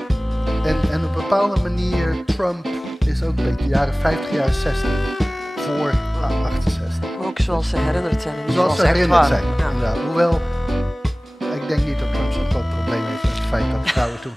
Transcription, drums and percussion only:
0.10 kick, closed hi-hat
0.31 closed hi-hat
0.46 closed hi-hat
0.67 closed hi-hat
0.83 kick, snare, closed hi-hat
1.03 closed hi-hat
1.19 closed hi-hat
1.40 closed hi-hat
1.56 kick, closed hi-hat
1.77 closed hi-hat
1.92 closed hi-hat
2.13 closed hi-hat
2.29 kick, snare, closed hi-hat
2.49 closed hi-hat
2.65 closed hi-hat
3.02 kick, closed hi-hat
3.22 closed hi-hat
3.38 closed hi-hat
3.74 kick, snare, closed hi-hat
3.95 closed hi-hat
4.11 closed hi-hat
4.32 snare, closed hi-hat
4.48 kick, closed hi-hat
4.68 closed hi-hat
4.83 closed hi-hat
5.04 closed hi-hat
5.20 kick, snare, closed hi-hat
5.41 closed hi-hat
5.57 closed hi-hat
5.78 closed hi-hat
5.93 kick, closed hi-hat
6.14 closed hi-hat
6.30 closed hi-hat
6.66 kick, snare, closed hi-hat
6.87 closed hi-hat
7.03 closed hi-hat
7.39 kick, closed hi-hat
7.60 closed hi-hat
7.75 closed hi-hat
8.12 kick, high tom
8.49 mid tom
8.70 floor tom
8.85 kick, closed hi-hat
9.06 closed hi-hat
9.22 closed hi-hat
9.42 closed hi-hat
9.58 kick, cross-stick, closed hi-hat
9.79 closed hi-hat
9.95 closed hi-hat
10.32 kick, closed hi-hat
10.53 closed hi-hat
10.68 closed hi-hat
11.05 kick, cross-stick, closed hi-hat
11.26 closed hi-hat
11.42 closed hi-hat
11.78 kick, closed hi-hat
11.98 closed hi-hat
12.14 closed hi-hat
12.34 closed hi-hat
12.51 kick, cross-stick, closed hi-hat
12.71 closed hi-hat
12.87 closed hi-hat
13.24 kick, closed hi-hat
13.45 closed hi-hat
13.60 closed hi-hat
13.81 closed hi-hat
13.97 kick, cross-stick, closed hi-hat
14.18 closed hi-hat

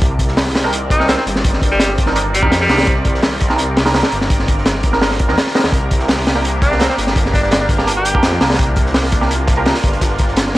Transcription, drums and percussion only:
0.02 kick, closed hi-hat
0.19 kick, closed hi-hat
0.28 snare
0.37 snare, closed hi-hat, open hi-hat
0.47 snare
0.55 snare, closed hi-hat, open hi-hat
0.65 snare
0.73 closed hi-hat
0.90 kick, closed hi-hat
1.00 snare
1.08 snare, closed hi-hat
1.17 snare
1.27 closed hi-hat
1.36 snare
1.44 kick, closed hi-hat
1.53 snare
1.62 kick, closed hi-hat
1.71 snare
1.80 snare, closed hi-hat
1.89 snare
1.98 kick, closed hi-hat
2.06 snare
2.16 closed hi-hat
2.34 closed hi-hat
2.43 kick
2.52 snare, closed hi-hat
2.60 snare
2.69 snare, closed hi-hat, open hi-hat
2.78 snare, open hi-hat
2.83 snare, open hi-hat
2.87 kick, closed hi-hat
3.05 kick, closed hi-hat
3.15 snare
3.22 snare, closed hi-hat, open hi-hat
3.32 snare
3.40 kick, snare, closed hi-hat
3.50 snare
3.58 closed hi-hat
3.77 snare, closed hi-hat, open hi-hat
3.86 snare, open hi-hat
3.94 snare, closed hi-hat, open hi-hat
4.03 snare, open hi-hat
4.12 closed hi-hat
4.21 snare
4.30 kick, closed hi-hat
4.39 snare
4.48 kick, closed hi-hat
4.58 snare
4.66 snare, closed hi-hat
4.75 snare
4.83 kick, closed hi-hat
4.93 snare
5.02 snare, closed hi-hat, open hi-hat
5.11 snare
5.19 kick, closed hi-hat
5.29 snare
5.38 snare, closed hi-hat, open hi-hat
5.46 snare
5.55 snare, closed hi-hat, open hi-hat
5.59 snare, open hi-hat
5.64 snare, open hi-hat
5.73 kick, closed hi-hat
5.91 kick, closed hi-hat
5.99 snare
6.08 snare, closed hi-hat, open hi-hat
6.17 snare
6.26 snare, closed hi-hat, open hi-hat
6.35 snare
6.44 closed hi-hat
6.62 kick, closed hi-hat
6.72 snare
6.80 snare, closed hi-hat
6.81 snare
6.90 snare
6.98 closed hi-hat
7.07 snare
7.16 kick, closed hi-hat
7.26 snare
7.34 kick, closed hi-hat
7.43 snare
7.51 snare, closed hi-hat
7.53 snare
7.61 snare
7.69 kick, closed hi-hat
7.79 snare
7.87 closed hi-hat
8.05 closed hi-hat
8.15 kick
8.23 snare, closed hi-hat
8.32 snare
8.41 snare, closed hi-hat, open hi-hat
8.50 snare, open hi-hat
8.54 snare, open hi-hat
8.59 kick, closed hi-hat
8.76 kick, closed hi-hat
8.86 snare
8.94 snare, closed hi-hat, open hi-hat
9.04 snare
9.12 kick, snare, closed hi-hat
9.22 snare
9.31 closed hi-hat
9.47 kick, snare, closed hi-hat
9.65 snare, closed hi-hat, open hi-hat
9.74 snare, closed hi-hat
9.84 kick, closed hi-hat
9.92 snare, closed hi-hat
10.01 kick, snare, closed hi-hat
10.18 kick, snare, closed hi-hat
10.28 snare
10.36 snare, closed hi-hat
10.47 snare

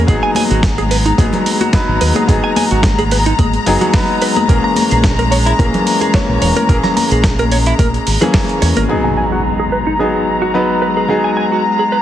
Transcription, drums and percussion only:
0.08 kick, closed hi-hat
0.35 open hi-hat, high conga
0.51 closed hi-hat
0.63 kick, snare, closed hi-hat
0.78 closed hi-hat, high conga
0.91 open hi-hat
1.06 closed hi-hat
1.18 kick, closed hi-hat, high conga
1.33 closed hi-hat, low conga
1.46 open hi-hat
1.60 closed hi-hat, high conga
1.73 kick, snare, closed hi-hat
2.01 open hi-hat
2.15 closed hi-hat, high conga
2.29 kick, closed hi-hat
2.56 open hi-hat, high conga
2.71 closed hi-hat
2.83 kick, snare, closed hi-hat
2.98 closed hi-hat, high conga
3.11 open hi-hat
3.26 closed hi-hat
3.39 kick, closed hi-hat, high conga
3.54 closed hi-hat
3.66 open hi-hat
3.81 closed hi-hat, high conga, low conga
3.94 kick, snare, open hi-hat
4.22 open hi-hat
4.36 closed hi-hat, high conga
4.49 kick, closed hi-hat
4.76 open hi-hat, high conga
4.91 closed hi-hat
5.04 kick, snare, closed hi-hat
5.19 closed hi-hat, high conga
5.32 open hi-hat
5.47 closed hi-hat
5.59 kick, closed hi-hat, high conga
5.74 closed hi-hat, low conga
5.87 open hi-hat
6.01 closed hi-hat, high conga
6.14 kick, snare, closed hi-hat
6.42 open hi-hat
6.56 closed hi-hat, high conga
6.69 kick, closed hi-hat
6.84 snare, closed hi-hat, low conga
6.97 open hi-hat, high conga
7.11 closed hi-hat
7.24 kick, snare, closed hi-hat
7.39 closed hi-hat, high conga
7.52 open hi-hat
7.66 closed hi-hat
7.79 kick, closed hi-hat, high conga
7.94 closed hi-hat
8.07 open hi-hat
8.22 closed hi-hat, high conga, low conga
8.34 kick, snare, open hi-hat
8.49 closed hi-hat
8.62 open hi-hat
8.76 closed hi-hat, high conga
9.17 open hi-hat
9.72 open hi-hat
10.27 open hi-hat
10.82 open hi-hat
11.37 open hi-hat
11.92 open hi-hat

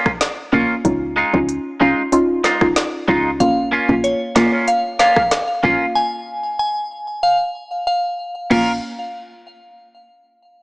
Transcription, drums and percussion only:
0.06 kick, cross-stick
0.21 snare, closed hi-hat
0.53 kick
0.85 kick, closed hi-hat
1.34 kick
1.49 closed hi-hat
2.12 closed hi-hat
2.44 snare
2.61 kick, cross-stick
2.76 snare, closed hi-hat
3.08 kick
3.40 kick, closed hi-hat
3.89 kick
4.04 closed hi-hat
4.36 snare
4.68 closed hi-hat
4.99 snare
5.16 kick, cross-stick
5.31 snare, closed hi-hat
5.64 kick
8.51 kick, crash

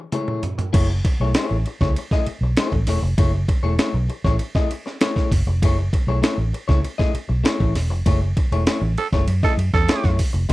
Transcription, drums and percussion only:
0.12 closed hi-hat, mid tom
0.28 mid tom
0.43 closed hi-hat, floor tom
0.59 closed hi-hat, floor tom
0.74 kick, crash, ride
1.05 kick, ride
1.34 snare, ride
1.66 ride
1.81 kick, snare
1.96 ride
2.11 kick, snare
2.27 ride
2.57 snare, ride
2.72 kick
2.87 snare, open hi-hat, ride
3.18 kick, ride
3.48 kick, ride
3.79 snare, ride
4.10 ride
4.24 kick, snare
4.39 ride
4.55 kick, snare
4.71 ride
4.87 snare
5.01 snare, ride
5.16 kick, snare
5.32 kick, open hi-hat, ride
5.62 kick, ride
5.93 kick, ride
6.23 snare, ride
6.54 ride
6.69 kick, snare
6.84 ride
6.99 kick, snare
7.15 ride
7.45 snare, ride
7.60 kick
7.75 snare, open hi-hat, ride
8.06 kick, ride
8.37 kick, ride
8.52 ride
8.67 snare, ride
8.98 ride
9.13 kick, snare
9.28 ride
9.43 kick, snare
9.59 ride
9.74 kick, snare
9.89 snare, ride
10.04 kick, snare
10.19 kick, open hi-hat, ride
10.35 ride
10.49 ride

